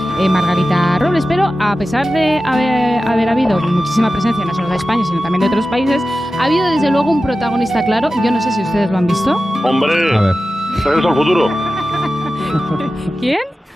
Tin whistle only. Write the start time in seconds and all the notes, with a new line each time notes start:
Already playing: D6
2.04 F#5
2.28 A5
2.52 A5
3.53 D6
3.60 C#6
3.67 D6
4.46 C#6
5.40 B5
5.86 B5
6.32 B5
6.77 A5
7.15 A5
7.22 G5
7.69 F#5
7.94 A5
8.11 B5
8.17 A5
9.09 C#6
9.55 D6
9.66 D6 E6
9.81 C#6
9.87 D6
9.95 F#6
10.04 E6
10.98 D6
12.50 E6
12.59 D6
12.69 C#6
12.79 D6